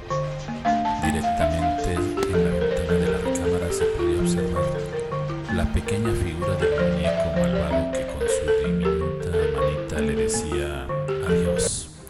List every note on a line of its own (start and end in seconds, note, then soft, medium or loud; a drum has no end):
0.00 0.29 F4 medium
0.00 0.10 A4 medium
0.00 0.10 C5 medium
0.10 0.48 D3 medium
0.10 shaker medium
0.30 shaker soft
0.39 shaker medium
0.48 1.03 A#3 medium
0.48 shaker soft
0.65 1.02 A3 medium
0.65 1.22 D4 medium
0.65 0.85 F5 medium
0.65 shaker medium
0.85 1.02 A5 medium
0.85 shaker soft
0.94 shaker soft
1.03 1.40 A3 medium
1.03 1.22 G5 medium
1.21 1.42 F5 medium
1.21 shaker medium
1.40 1.58 D4 medium
1.40 1.58 E5 medium
1.50 shaker soft
1.59 1.96 D4 medium
1.59 1.78 F5 medium
1.59 shaker soft
1.78 2.33 A4 medium
1.78 shaker medium
1.97 2.52 D4 medium
1.97 2.33 F4 medium
2.07 shaker soft
2.17 2.35 G4 medium
2.33 2.70 F3 medium
2.33 2.62 A4 medium
2.52 3.07 C5 medium
2.61 2.70 A#4 medium
2.71 2.88 C5 medium
2.71 3.26 D5 medium
2.89 3.26 F3 medium
2.89 3.08 A4 medium
3.05 3.63 G4 medium
3.05 3.25 A#4 medium
3.25 3.63 C4 medium
3.25 3.34 C5 medium
3.44 3.73 A4 medium
3.62 4.18 D5 medium
3.70 3.81 G4 medium
3.81 4.18 A4 medium
3.81 4.00 A4 medium
3.99 4.38 F4 medium
4.19 4.56 F3 medium
4.38 4.75 A#4 medium
4.56 4.93 D3 medium
4.75 5.30 A4 medium
4.93 5.49 A#4 medium
5.11 5.49 D3 medium
5.29 5.86 E4 medium
5.49 5.86 A3 medium
5.87 6.42 A#4 medium
6.05 6.42 F4 medium
6.42 6.79 D3 medium
6.60 6.98 G4 medium
6.60 6.73 A4 medium
6.72 6.79 D5 medium
6.78 7.16 F3 medium
6.78 7.03 C5 loud
6.97 7.53 C5 medium
7.04 7.11 D5 medium
7.04 7.07 E5 medium
7.15 7.72 D5 medium
7.15 7.36 E5 medium
7.34 7.72 F3 medium
7.34 7.53 C5 loud
7.53 8.09 G4 medium
7.53 7.72 D5 medium
7.71 8.09 C4 medium
7.71 7.92 E5 medium
7.93 8.18 C5 medium
8.08 8.65 D5 medium
8.20 8.28 A#4 medium
8.26 8.65 A4 medium
8.26 8.48 C5 medium
8.48 8.86 A4 loud
8.64 9.02 F3 medium
8.83 9.33 G4 medium
8.83 9.21 A#4 medium
9.01 9.39 D3 medium
9.20 9.77 A4 medium
9.33 9.41 A4 medium
9.39 9.95 A#4 medium
9.39 9.60 A#4 medium
9.58 9.96 D3 medium
9.58 9.98 C5 medium
9.77 10.33 E4 medium
9.96 10.33 A3 medium
9.96 10.05 A4 medium
10.17 11.11 A4 medium
10.34 10.89 A#3 medium
10.52 10.89 F4 medium
10.89 11.26 D3 medium
11.08 11.45 G4 medium
11.08 11.27 G4 medium
11.26 11.64 F3 medium
11.26 11.56 A4 medium
11.45 11.67 C5 medium
11.56 11.65 A#4 medium
11.64 11.67 D5 medium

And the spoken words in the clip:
Directamente en la ventana de la recámara se podía observar la pequeña figura del muñeco malvado que con su diminuta manita le decía adiós